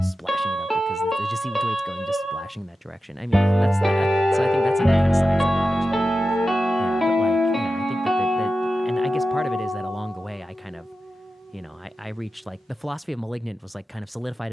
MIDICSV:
0, 0, Header, 1, 6, 480
1, 0, Start_track
1, 0, Tempo, 841515
1, 1115, Tempo, 906344
1, 1595, Tempo, 960000
1, 2075, Tempo, 1027397
1, 2554, Time_signature, 12, 3, 24, 8
1, 2555, Tempo, 1063830
1, 6630, End_track
2, 0, Start_track
2, 0, Title_t, "Horn section"
2, 0, Program_c, 0, 61
2, 0, Note_on_c, 0, 76, 55
2, 60, Note_off_c, 0, 76, 0
2, 1836, Note_on_c, 0, 71, 68
2, 1839, Note_on_c, 0, 77, 65
2, 1839, Note_on_c, 0, 81, 71
2, 2550, Note_off_c, 0, 71, 0
2, 2551, Note_off_c, 0, 77, 0
2, 2551, Note_off_c, 0, 81, 0
2, 2556, Note_on_c, 0, 76, 71
2, 2559, Note_on_c, 0, 58, 58
2, 2559, Note_on_c, 0, 80, 65
2, 4668, Note_off_c, 0, 76, 0
2, 4671, Note_off_c, 0, 58, 0
2, 4671, Note_off_c, 0, 80, 0
2, 6630, End_track
3, 0, Start_track
3, 0, Title_t, "Tine electric piano"
3, 0, Program_c, 1, 4
3, 1829, Note_on_c, 1, 69, 47
3, 1831, Note_on_c, 1, 71, 42
3, 1836, Note_on_c, 1, 74, 44
3, 1837, Note_on_c, 1, 77, 50
3, 2012, Note_off_c, 1, 69, 0
3, 2013, Note_off_c, 1, 71, 0
3, 2015, Note_off_c, 1, 74, 0
3, 2016, Note_off_c, 1, 77, 0
3, 2071, Note_on_c, 1, 69, 48
3, 2074, Note_on_c, 1, 71, 41
3, 2077, Note_on_c, 1, 74, 41
3, 2081, Note_on_c, 1, 79, 51
3, 2249, Note_off_c, 1, 69, 0
3, 2250, Note_off_c, 1, 71, 0
3, 2252, Note_off_c, 1, 74, 0
3, 2254, Note_off_c, 1, 79, 0
3, 2306, Note_on_c, 1, 69, 48
3, 2309, Note_on_c, 1, 71, 45
3, 2313, Note_on_c, 1, 74, 42
3, 2317, Note_on_c, 1, 79, 57
3, 2490, Note_off_c, 1, 69, 0
3, 2492, Note_off_c, 1, 71, 0
3, 2494, Note_off_c, 1, 74, 0
3, 2496, Note_off_c, 1, 79, 0
3, 2535, Note_on_c, 1, 80, 58
3, 2546, Note_on_c, 1, 58, 50
3, 2557, Note_on_c, 1, 73, 51
3, 2571, Note_on_c, 1, 76, 60
3, 4648, Note_off_c, 1, 80, 0
3, 4659, Note_off_c, 1, 58, 0
3, 4669, Note_off_c, 1, 73, 0
3, 4684, Note_off_c, 1, 76, 0
3, 6630, End_track
4, 0, Start_track
4, 0, Title_t, "Clean electric guitar"
4, 0, Program_c, 2, 27
4, 162, Note_on_c, 2, 73, 83
4, 383, Note_off_c, 2, 73, 0
4, 400, Note_on_c, 2, 69, 67
4, 623, Note_off_c, 2, 69, 0
4, 636, Note_on_c, 2, 73, 69
4, 866, Note_off_c, 2, 73, 0
4, 886, Note_on_c, 2, 73, 74
4, 1347, Note_off_c, 2, 73, 0
4, 2088, Note_on_c, 2, 67, 78
4, 2547, Note_off_c, 2, 67, 0
4, 2804, Note_on_c, 2, 73, 73
4, 3032, Note_off_c, 2, 73, 0
4, 3045, Note_on_c, 2, 69, 77
4, 3272, Note_off_c, 2, 69, 0
4, 3289, Note_on_c, 2, 66, 68
4, 3515, Note_off_c, 2, 66, 0
4, 3531, Note_on_c, 2, 64, 67
4, 3756, Note_off_c, 2, 64, 0
4, 3770, Note_on_c, 2, 61, 67
4, 3995, Note_off_c, 2, 61, 0
4, 4006, Note_on_c, 2, 66, 86
4, 6100, Note_off_c, 2, 66, 0
4, 6630, End_track
5, 0, Start_track
5, 0, Title_t, "Clean electric guitar"
5, 0, Program_c, 3, 27
5, 1828, Note_on_c, 3, 69, 44
5, 1835, Note_on_c, 3, 65, 45
5, 1844, Note_on_c, 3, 59, 40
5, 1975, Note_off_c, 3, 69, 0
5, 1978, Note_off_c, 3, 65, 0
5, 1982, Note_off_c, 3, 59, 0
5, 2529, Note_on_c, 3, 54, 71
5, 2566, Note_on_c, 3, 58, 69
5, 2590, Note_on_c, 3, 64, 69
5, 4661, Note_off_c, 3, 54, 0
5, 4696, Note_off_c, 3, 58, 0
5, 4721, Note_off_c, 3, 64, 0
5, 6630, End_track
6, 0, Start_track
6, 0, Title_t, "Fingered electric bass"
6, 0, Program_c, 4, 33
6, 1831, Note_on_c, 4, 43, 75
6, 2536, Note_off_c, 4, 43, 0
6, 2555, Note_on_c, 4, 30, 70
6, 4667, Note_off_c, 4, 30, 0
6, 6630, End_track
0, 0, End_of_file